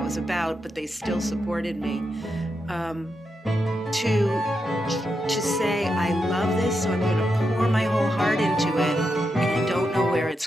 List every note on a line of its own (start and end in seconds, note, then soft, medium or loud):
0.00 0.16 D2 medium
1.01 1.35 C#2 medium
1.01 1.21 A3 medium
1.01 1.20 A4 medium
1.01 1.20 E5 medium
1.81 2.15 D2 soft
1.81 2.00 A3 medium
1.81 2.00 F#4 soft
1.81 2.00 D5 soft
2.22 2.56 E2 soft
2.22 2.41 G#3 soft
2.22 2.42 E4 soft
2.22 2.41 B4 soft
3.04 3.26 C#5 medium
3.25 3.44 E5 medium
3.45 3.53 A2 medium
3.45 3.64 E4 medium
3.45 4.27 A4 medium
3.45 3.53 C#6 loud
3.65 3.73 A2 medium
3.65 3.74 A3 medium
3.65 3.74 B5 loud
3.85 3.93 A2 medium
3.85 3.93 C#4 medium
3.85 3.93 A5 medium
4.04 4.13 A2 medium
4.04 4.23 E4 medium
4.04 4.13 G#5 medium
4.25 4.33 A2 medium
4.25 4.33 A3 medium
4.25 4.65 C#5 medium
4.25 4.47 A5 loud
4.45 4.53 A2 medium
4.45 4.53 C#4 medium
4.45 4.57 G#5 loud
4.56 4.64 F#5 medium
4.64 4.73 C#3 medium
4.64 4.83 A4 medium
4.64 5.06 B4 medium
4.64 4.84 E5 loud
4.84 4.93 C#3 medium
4.84 4.92 C#4 medium
4.84 4.92 G#5 medium
5.04 5.13 C#3 medium
5.04 5.12 E4 medium
5.04 5.82 A4 medium
5.04 5.24 F#5 medium
5.23 5.32 C#3 medium
5.23 5.42 A4 medium
5.23 5.32 E5 medium
5.43 5.51 C#3 medium
5.43 5.51 C#4 medium
5.43 5.64 B4 loud
5.63 5.71 C#3 medium
5.63 5.71 E4 medium
5.63 5.81 C#5 medium
5.82 5.91 F#2 medium
5.82 6.01 F#4 medium
5.82 6.24 F#4 medium
5.82 6.03 A5 loud
6.02 6.10 F#2 medium
6.02 6.10 A3 medium
6.02 6.23 G#5 loud
6.22 6.30 F#2 medium
6.22 6.31 C#4 medium
6.22 7.00 A4 medium
6.22 6.43 F#5 loud
6.41 6.50 F#2 medium
6.41 6.61 F#4 medium
6.41 6.63 E5 loud
6.61 6.69 F#2 medium
6.61 6.69 A3 medium
6.61 6.80 F#5 loud
6.81 6.89 F#2 medium
6.81 6.89 C#4 medium
6.81 6.91 E5 loud
6.92 6.95 D5 loud
7.01 7.09 A2 loud
7.01 7.19 F#4 medium
7.01 7.42 A4 medium
7.01 7.09 C#5 loud
7.20 7.29 A2 medium
7.20 7.28 A3 medium
7.20 7.41 E5 loud
7.39 7.48 A2 medium
7.39 7.47 C#4 medium
7.39 7.78 F#4 medium
7.39 7.62 D5 medium
7.59 7.67 A2 loud
7.59 7.78 F#4 medium
7.59 7.80 C#5 loud
7.79 7.87 A2 medium
7.79 7.87 A3 medium
7.79 8.17 C#5 loud
7.99 8.07 A2 medium
7.99 8.07 C#4 medium
8.18 8.26 D3 loud
8.18 8.37 F#4 loud
8.18 8.57 D5 loud
8.18 8.26 F#5 loud
8.38 8.45 D3 medium
8.38 8.46 A3 medium
8.38 8.58 A5 loud
8.57 8.65 D3 medium
8.57 8.65 D4 medium
8.57 8.98 B4 loud
8.57 8.75 D6 loud
8.76 8.84 D3 loud
8.76 8.95 F#4 medium
8.76 8.95 E6 loud
8.96 9.04 D3 medium
8.96 9.04 A3 medium
8.96 9.35 A4 medium
8.96 9.15 F#6 loud
9.16 9.24 D3 medium
9.16 9.24 D4 medium
9.16 9.24 C#6 loud
9.35 9.43 B2 loud
9.35 9.54 G4 medium
9.35 10.31 G4 loud
9.35 9.57 D6 loud
9.55 9.63 B2 medium
9.55 9.63 B3 medium
9.55 9.73 E6 loud
9.74 9.82 B2 medium
9.74 9.82 D4 medium
9.74 9.82 D6 loud
9.94 10.02 B2 loud
9.94 10.12 G4 medium
9.94 10.02 B5 loud
10.12 10.22 B2 medium
10.12 10.20 B3 medium
10.12 10.22 B4 loud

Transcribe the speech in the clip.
was about, but they still supported me. Um, to to say, I love this, so I'm going to pour my whole heart into it, and I don't know where it's